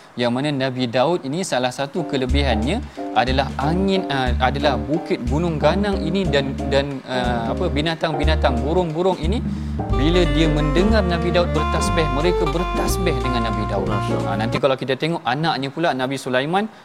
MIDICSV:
0, 0, Header, 1, 5, 480
1, 0, Start_track
1, 0, Tempo, 330579
1, 2844, Time_signature, 3, 2, 24, 8
1, 21166, End_track
2, 0, Start_track
2, 0, Title_t, "Grand piano"
2, 0, Program_c, 0, 0
2, 2859, Note_on_c, 0, 62, 39
2, 2861, Note_on_c, 0, 67, 38
2, 2864, Note_on_c, 0, 72, 37
2, 2879, Note_on_c, 0, 77, 43
2, 3128, Note_off_c, 0, 62, 0
2, 3128, Note_off_c, 0, 67, 0
2, 3130, Note_off_c, 0, 72, 0
2, 3138, Note_off_c, 0, 77, 0
2, 3649, Note_on_c, 0, 63, 57
2, 3653, Note_on_c, 0, 79, 62
2, 3657, Note_on_c, 0, 69, 49
2, 3663, Note_on_c, 0, 74, 48
2, 3796, Note_off_c, 0, 63, 0
2, 3798, Note_off_c, 0, 79, 0
2, 3800, Note_off_c, 0, 69, 0
2, 3803, Note_off_c, 0, 74, 0
2, 4311, Note_on_c, 0, 62, 39
2, 4317, Note_on_c, 0, 67, 39
2, 4322, Note_on_c, 0, 72, 40
2, 4331, Note_on_c, 0, 77, 50
2, 4573, Note_off_c, 0, 62, 0
2, 4576, Note_off_c, 0, 67, 0
2, 4579, Note_off_c, 0, 72, 0
2, 4583, Note_off_c, 0, 77, 0
2, 5261, Note_on_c, 0, 62, 49
2, 5264, Note_on_c, 0, 67, 42
2, 5266, Note_on_c, 0, 77, 52
2, 5273, Note_on_c, 0, 72, 39
2, 5528, Note_off_c, 0, 62, 0
2, 5530, Note_off_c, 0, 67, 0
2, 5531, Note_off_c, 0, 77, 0
2, 5534, Note_off_c, 0, 72, 0
2, 5737, Note_on_c, 0, 72, 43
2, 5738, Note_on_c, 0, 67, 43
2, 5739, Note_on_c, 0, 62, 47
2, 5744, Note_on_c, 0, 77, 55
2, 6006, Note_off_c, 0, 72, 0
2, 6007, Note_off_c, 0, 62, 0
2, 6007, Note_off_c, 0, 67, 0
2, 6010, Note_off_c, 0, 77, 0
2, 6706, Note_on_c, 0, 62, 47
2, 6713, Note_on_c, 0, 67, 48
2, 6717, Note_on_c, 0, 72, 48
2, 6719, Note_on_c, 0, 77, 52
2, 6971, Note_off_c, 0, 62, 0
2, 6974, Note_off_c, 0, 67, 0
2, 6977, Note_off_c, 0, 72, 0
2, 6977, Note_off_c, 0, 77, 0
2, 7188, Note_on_c, 0, 63, 43
2, 7193, Note_on_c, 0, 69, 38
2, 7199, Note_on_c, 0, 74, 41
2, 7205, Note_on_c, 0, 79, 46
2, 7452, Note_off_c, 0, 63, 0
2, 7455, Note_off_c, 0, 69, 0
2, 7457, Note_off_c, 0, 74, 0
2, 7461, Note_off_c, 0, 79, 0
2, 8153, Note_on_c, 0, 69, 45
2, 8154, Note_on_c, 0, 63, 49
2, 8157, Note_on_c, 0, 74, 47
2, 8166, Note_on_c, 0, 79, 55
2, 8415, Note_off_c, 0, 63, 0
2, 8415, Note_off_c, 0, 69, 0
2, 8417, Note_off_c, 0, 74, 0
2, 8421, Note_off_c, 0, 79, 0
2, 8610, Note_on_c, 0, 67, 44
2, 8617, Note_on_c, 0, 72, 38
2, 8618, Note_on_c, 0, 61, 44
2, 8618, Note_on_c, 0, 75, 51
2, 8883, Note_off_c, 0, 67, 0
2, 8887, Note_off_c, 0, 61, 0
2, 8887, Note_off_c, 0, 72, 0
2, 8887, Note_off_c, 0, 75, 0
2, 9091, Note_on_c, 0, 63, 42
2, 9091, Note_on_c, 0, 73, 38
2, 9095, Note_on_c, 0, 68, 39
2, 9101, Note_on_c, 0, 77, 51
2, 9363, Note_off_c, 0, 63, 0
2, 9364, Note_off_c, 0, 73, 0
2, 9366, Note_off_c, 0, 68, 0
2, 9369, Note_off_c, 0, 77, 0
2, 9561, Note_on_c, 0, 63, 45
2, 9572, Note_on_c, 0, 73, 41
2, 9573, Note_on_c, 0, 68, 39
2, 9582, Note_on_c, 0, 77, 51
2, 9839, Note_off_c, 0, 63, 0
2, 9844, Note_off_c, 0, 73, 0
2, 9845, Note_off_c, 0, 68, 0
2, 9849, Note_off_c, 0, 77, 0
2, 10346, Note_on_c, 0, 55, 56
2, 10354, Note_on_c, 0, 72, 54
2, 10358, Note_on_c, 0, 77, 48
2, 10364, Note_on_c, 0, 80, 62
2, 10799, Note_off_c, 0, 55, 0
2, 10803, Note_off_c, 0, 72, 0
2, 10805, Note_off_c, 0, 77, 0
2, 10808, Note_off_c, 0, 80, 0
2, 10838, Note_on_c, 0, 61, 52
2, 10846, Note_on_c, 0, 72, 49
2, 10848, Note_on_c, 0, 75, 55
2, 10852, Note_on_c, 0, 67, 45
2, 11454, Note_off_c, 0, 61, 0
2, 11459, Note_off_c, 0, 72, 0
2, 11460, Note_off_c, 0, 75, 0
2, 11461, Note_off_c, 0, 67, 0
2, 11808, Note_on_c, 0, 65, 66
2, 11809, Note_on_c, 0, 70, 56
2, 11809, Note_on_c, 0, 79, 71
2, 11815, Note_on_c, 0, 75, 55
2, 12250, Note_off_c, 0, 65, 0
2, 12251, Note_off_c, 0, 70, 0
2, 12251, Note_off_c, 0, 79, 0
2, 12254, Note_off_c, 0, 75, 0
2, 12280, Note_on_c, 0, 63, 53
2, 12284, Note_on_c, 0, 68, 51
2, 12287, Note_on_c, 0, 73, 51
2, 12288, Note_on_c, 0, 77, 63
2, 12896, Note_off_c, 0, 63, 0
2, 12898, Note_off_c, 0, 68, 0
2, 12899, Note_off_c, 0, 73, 0
2, 12900, Note_off_c, 0, 77, 0
2, 14211, Note_on_c, 0, 63, 47
2, 14213, Note_on_c, 0, 69, 43
2, 14220, Note_on_c, 0, 74, 44
2, 14221, Note_on_c, 0, 79, 55
2, 14359, Note_off_c, 0, 63, 0
2, 14360, Note_off_c, 0, 69, 0
2, 14363, Note_off_c, 0, 74, 0
2, 14364, Note_off_c, 0, 79, 0
2, 15164, Note_on_c, 0, 69, 55
2, 15166, Note_on_c, 0, 58, 61
2, 15167, Note_on_c, 0, 63, 54
2, 15168, Note_on_c, 0, 72, 65
2, 15315, Note_off_c, 0, 69, 0
2, 15316, Note_off_c, 0, 58, 0
2, 15317, Note_off_c, 0, 63, 0
2, 15317, Note_off_c, 0, 72, 0
2, 15641, Note_on_c, 0, 60, 56
2, 15642, Note_on_c, 0, 55, 62
2, 15653, Note_on_c, 0, 65, 56
2, 15653, Note_on_c, 0, 69, 67
2, 15793, Note_off_c, 0, 60, 0
2, 15794, Note_off_c, 0, 55, 0
2, 15799, Note_off_c, 0, 65, 0
2, 15799, Note_off_c, 0, 69, 0
2, 17095, Note_on_c, 0, 60, 50
2, 17096, Note_on_c, 0, 55, 52
2, 17101, Note_on_c, 0, 65, 46
2, 17106, Note_on_c, 0, 69, 63
2, 17239, Note_off_c, 0, 60, 0
2, 17240, Note_off_c, 0, 55, 0
2, 17243, Note_off_c, 0, 65, 0
2, 17245, Note_off_c, 0, 69, 0
2, 18524, Note_on_c, 0, 53, 61
2, 18534, Note_on_c, 0, 58, 53
2, 18542, Note_on_c, 0, 67, 67
2, 18543, Note_on_c, 0, 63, 54
2, 18673, Note_off_c, 0, 53, 0
2, 18678, Note_off_c, 0, 58, 0
2, 18682, Note_off_c, 0, 63, 0
2, 18682, Note_off_c, 0, 67, 0
2, 19977, Note_on_c, 0, 55, 57
2, 19983, Note_on_c, 0, 60, 51
2, 19992, Note_on_c, 0, 65, 50
2, 19995, Note_on_c, 0, 70, 61
2, 20119, Note_off_c, 0, 55, 0
2, 20121, Note_off_c, 0, 60, 0
2, 20126, Note_off_c, 0, 65, 0
2, 20127, Note_off_c, 0, 70, 0
2, 20451, Note_on_c, 0, 53, 62
2, 20459, Note_on_c, 0, 58, 54
2, 20469, Note_on_c, 0, 63, 54
2, 20472, Note_on_c, 0, 68, 65
2, 20595, Note_off_c, 0, 53, 0
2, 20599, Note_off_c, 0, 58, 0
2, 20604, Note_off_c, 0, 63, 0
2, 20605, Note_off_c, 0, 68, 0
2, 21084, Note_on_c, 0, 51, 54
2, 21091, Note_on_c, 0, 56, 56
2, 21098, Note_on_c, 0, 61, 57
2, 21099, Note_on_c, 0, 67, 68
2, 21166, Note_off_c, 0, 51, 0
2, 21166, Note_off_c, 0, 56, 0
2, 21166, Note_off_c, 0, 61, 0
2, 21166, Note_off_c, 0, 67, 0
2, 21166, End_track
3, 0, Start_track
3, 0, Title_t, "Tenor saxophone"
3, 0, Program_c, 1, 66
3, 14412, Note_on_c, 1, 67, 83
3, 14676, Note_off_c, 1, 67, 0
3, 14713, Note_on_c, 1, 62, 78
3, 14856, Note_off_c, 1, 62, 0
3, 14886, Note_on_c, 1, 62, 79
3, 15314, Note_off_c, 1, 62, 0
3, 15382, Note_on_c, 1, 60, 84
3, 15641, Note_off_c, 1, 60, 0
3, 15689, Note_on_c, 1, 58, 79
3, 16634, Note_on_c, 1, 62, 82
3, 16655, Note_off_c, 1, 58, 0
3, 16786, Note_off_c, 1, 62, 0
3, 16816, Note_on_c, 1, 65, 88
3, 17077, Note_off_c, 1, 65, 0
3, 17132, Note_on_c, 1, 65, 90
3, 17777, Note_on_c, 1, 69, 96
3, 17799, Note_off_c, 1, 65, 0
3, 18057, Note_off_c, 1, 69, 0
3, 18099, Note_on_c, 1, 67, 85
3, 18162, Note_off_c, 1, 67, 0
3, 18280, Note_on_c, 1, 65, 85
3, 18743, Note_on_c, 1, 67, 96
3, 18765, Note_off_c, 1, 65, 0
3, 19193, Note_off_c, 1, 67, 0
3, 19223, Note_on_c, 1, 65, 83
3, 19925, Note_off_c, 1, 65, 0
3, 20198, Note_on_c, 1, 65, 82
3, 20446, Note_off_c, 1, 65, 0
3, 20480, Note_on_c, 1, 61, 75
3, 20616, Note_off_c, 1, 61, 0
3, 20656, Note_on_c, 1, 61, 74
3, 21075, Note_off_c, 1, 61, 0
3, 21166, End_track
4, 0, Start_track
4, 0, Title_t, "Upright bass"
4, 0, Program_c, 2, 32
4, 3321, Note_on_c, 2, 38, 66
4, 4086, Note_off_c, 2, 38, 0
4, 4751, Note_on_c, 2, 38, 64
4, 5520, Note_off_c, 2, 38, 0
4, 6190, Note_on_c, 2, 38, 68
4, 6961, Note_off_c, 2, 38, 0
4, 7631, Note_on_c, 2, 38, 67
4, 8401, Note_off_c, 2, 38, 0
4, 9057, Note_on_c, 2, 38, 64
4, 9834, Note_off_c, 2, 38, 0
4, 10510, Note_on_c, 2, 38, 66
4, 11281, Note_off_c, 2, 38, 0
4, 11949, Note_on_c, 2, 38, 69
4, 12721, Note_off_c, 2, 38, 0
4, 13400, Note_on_c, 2, 38, 68
4, 14167, Note_off_c, 2, 38, 0
4, 14366, Note_on_c, 2, 31, 74
4, 15748, Note_off_c, 2, 31, 0
4, 15795, Note_on_c, 2, 38, 76
4, 17181, Note_off_c, 2, 38, 0
4, 17233, Note_on_c, 2, 31, 77
4, 18619, Note_off_c, 2, 31, 0
4, 18686, Note_on_c, 2, 34, 75
4, 20064, Note_off_c, 2, 34, 0
4, 20126, Note_on_c, 2, 34, 76
4, 21166, Note_off_c, 2, 34, 0
4, 21166, End_track
5, 0, Start_track
5, 0, Title_t, "Drums"
5, 2831, Note_on_c, 9, 51, 36
5, 2976, Note_off_c, 9, 51, 0
5, 3324, Note_on_c, 9, 44, 45
5, 3324, Note_on_c, 9, 51, 52
5, 3469, Note_off_c, 9, 44, 0
5, 3469, Note_off_c, 9, 51, 0
5, 3629, Note_on_c, 9, 51, 35
5, 3774, Note_off_c, 9, 51, 0
5, 3804, Note_on_c, 9, 44, 54
5, 3804, Note_on_c, 9, 51, 44
5, 3949, Note_off_c, 9, 44, 0
5, 3949, Note_off_c, 9, 51, 0
5, 4101, Note_on_c, 9, 51, 31
5, 4246, Note_off_c, 9, 51, 0
5, 4286, Note_on_c, 9, 51, 35
5, 4431, Note_off_c, 9, 51, 0
5, 4577, Note_on_c, 9, 51, 34
5, 4722, Note_off_c, 9, 51, 0
5, 4747, Note_on_c, 9, 44, 42
5, 4747, Note_on_c, 9, 51, 53
5, 4892, Note_off_c, 9, 44, 0
5, 4892, Note_off_c, 9, 51, 0
5, 5061, Note_on_c, 9, 51, 34
5, 5069, Note_on_c, 9, 38, 26
5, 5207, Note_off_c, 9, 51, 0
5, 5214, Note_off_c, 9, 38, 0
5, 5232, Note_on_c, 9, 44, 47
5, 5232, Note_on_c, 9, 51, 50
5, 5377, Note_off_c, 9, 44, 0
5, 5377, Note_off_c, 9, 51, 0
5, 5708, Note_on_c, 9, 51, 41
5, 5853, Note_off_c, 9, 51, 0
5, 6190, Note_on_c, 9, 44, 47
5, 6190, Note_on_c, 9, 51, 49
5, 6335, Note_off_c, 9, 44, 0
5, 6335, Note_off_c, 9, 51, 0
5, 6673, Note_on_c, 9, 44, 40
5, 6673, Note_on_c, 9, 51, 47
5, 6818, Note_off_c, 9, 44, 0
5, 6818, Note_off_c, 9, 51, 0
5, 7164, Note_on_c, 9, 51, 42
5, 7309, Note_off_c, 9, 51, 0
5, 7652, Note_on_c, 9, 44, 42
5, 7652, Note_on_c, 9, 51, 50
5, 7797, Note_off_c, 9, 44, 0
5, 7797, Note_off_c, 9, 51, 0
5, 7948, Note_on_c, 9, 51, 35
5, 8093, Note_off_c, 9, 51, 0
5, 8129, Note_on_c, 9, 48, 32
5, 8274, Note_off_c, 9, 48, 0
5, 8290, Note_on_c, 9, 48, 38
5, 8435, Note_off_c, 9, 48, 0
5, 8451, Note_on_c, 9, 48, 56
5, 8596, Note_off_c, 9, 48, 0
5, 8599, Note_on_c, 9, 51, 50
5, 8604, Note_on_c, 9, 36, 51
5, 8744, Note_off_c, 9, 51, 0
5, 8749, Note_off_c, 9, 36, 0
5, 9069, Note_on_c, 9, 44, 39
5, 9069, Note_on_c, 9, 51, 50
5, 9214, Note_off_c, 9, 44, 0
5, 9214, Note_off_c, 9, 51, 0
5, 9555, Note_on_c, 9, 44, 46
5, 9555, Note_on_c, 9, 51, 49
5, 9700, Note_off_c, 9, 44, 0
5, 9700, Note_off_c, 9, 51, 0
5, 10029, Note_on_c, 9, 51, 40
5, 10174, Note_off_c, 9, 51, 0
5, 10510, Note_on_c, 9, 44, 51
5, 10510, Note_on_c, 9, 51, 52
5, 10655, Note_off_c, 9, 44, 0
5, 10655, Note_off_c, 9, 51, 0
5, 10822, Note_on_c, 9, 51, 36
5, 10968, Note_off_c, 9, 51, 0
5, 10990, Note_on_c, 9, 51, 46
5, 11135, Note_off_c, 9, 51, 0
5, 11475, Note_on_c, 9, 51, 40
5, 11620, Note_off_c, 9, 51, 0
5, 11949, Note_on_c, 9, 44, 50
5, 11949, Note_on_c, 9, 51, 54
5, 12094, Note_off_c, 9, 44, 0
5, 12094, Note_off_c, 9, 51, 0
5, 12262, Note_on_c, 9, 51, 37
5, 12407, Note_off_c, 9, 51, 0
5, 12441, Note_on_c, 9, 44, 41
5, 12441, Note_on_c, 9, 51, 51
5, 12586, Note_off_c, 9, 44, 0
5, 12586, Note_off_c, 9, 51, 0
5, 12742, Note_on_c, 9, 51, 35
5, 12887, Note_off_c, 9, 51, 0
5, 12918, Note_on_c, 9, 51, 42
5, 13063, Note_off_c, 9, 51, 0
5, 13236, Note_on_c, 9, 38, 41
5, 13381, Note_off_c, 9, 38, 0
5, 13402, Note_on_c, 9, 44, 44
5, 13409, Note_on_c, 9, 48, 33
5, 13547, Note_off_c, 9, 44, 0
5, 13554, Note_off_c, 9, 48, 0
5, 13724, Note_on_c, 9, 48, 53
5, 13870, Note_off_c, 9, 48, 0
5, 13888, Note_on_c, 9, 48, 46
5, 14033, Note_off_c, 9, 48, 0
5, 14209, Note_on_c, 9, 43, 65
5, 14354, Note_off_c, 9, 43, 0
5, 14364, Note_on_c, 9, 49, 56
5, 14369, Note_on_c, 9, 36, 60
5, 14510, Note_off_c, 9, 49, 0
5, 14514, Note_off_c, 9, 36, 0
5, 14843, Note_on_c, 9, 44, 56
5, 14843, Note_on_c, 9, 51, 59
5, 14989, Note_off_c, 9, 44, 0
5, 14989, Note_off_c, 9, 51, 0
5, 15156, Note_on_c, 9, 51, 57
5, 15301, Note_off_c, 9, 51, 0
5, 15335, Note_on_c, 9, 44, 59
5, 15480, Note_off_c, 9, 44, 0
5, 15639, Note_on_c, 9, 51, 58
5, 15646, Note_on_c, 9, 38, 73
5, 15784, Note_off_c, 9, 51, 0
5, 15791, Note_off_c, 9, 38, 0
5, 16107, Note_on_c, 9, 51, 40
5, 16253, Note_off_c, 9, 51, 0
5, 16286, Note_on_c, 9, 51, 52
5, 16431, Note_off_c, 9, 51, 0
5, 16761, Note_on_c, 9, 44, 45
5, 16761, Note_on_c, 9, 51, 55
5, 16906, Note_off_c, 9, 44, 0
5, 16906, Note_off_c, 9, 51, 0
5, 17067, Note_on_c, 9, 51, 40
5, 17212, Note_off_c, 9, 51, 0
5, 17242, Note_on_c, 9, 51, 45
5, 17387, Note_off_c, 9, 51, 0
5, 17712, Note_on_c, 9, 44, 50
5, 17712, Note_on_c, 9, 51, 60
5, 17858, Note_off_c, 9, 44, 0
5, 17858, Note_off_c, 9, 51, 0
5, 18010, Note_on_c, 9, 51, 40
5, 18155, Note_off_c, 9, 51, 0
5, 18187, Note_on_c, 9, 44, 51
5, 18187, Note_on_c, 9, 51, 56
5, 18332, Note_off_c, 9, 44, 0
5, 18332, Note_off_c, 9, 51, 0
5, 18502, Note_on_c, 9, 38, 44
5, 18647, Note_off_c, 9, 38, 0
5, 18668, Note_on_c, 9, 51, 48
5, 18813, Note_off_c, 9, 51, 0
5, 19169, Note_on_c, 9, 44, 51
5, 19169, Note_on_c, 9, 51, 62
5, 19314, Note_off_c, 9, 44, 0
5, 19314, Note_off_c, 9, 51, 0
5, 19472, Note_on_c, 9, 51, 41
5, 19618, Note_off_c, 9, 51, 0
5, 19644, Note_on_c, 9, 51, 51
5, 19790, Note_off_c, 9, 51, 0
5, 20129, Note_on_c, 9, 51, 53
5, 20274, Note_off_c, 9, 51, 0
5, 20450, Note_on_c, 9, 38, 43
5, 20595, Note_off_c, 9, 38, 0
5, 20611, Note_on_c, 9, 44, 51
5, 20611, Note_on_c, 9, 51, 59
5, 20756, Note_off_c, 9, 44, 0
5, 20756, Note_off_c, 9, 51, 0
5, 20914, Note_on_c, 9, 51, 42
5, 21059, Note_off_c, 9, 51, 0
5, 21086, Note_on_c, 9, 44, 53
5, 21086, Note_on_c, 9, 51, 58
5, 21166, Note_off_c, 9, 44, 0
5, 21166, Note_off_c, 9, 51, 0
5, 21166, End_track
0, 0, End_of_file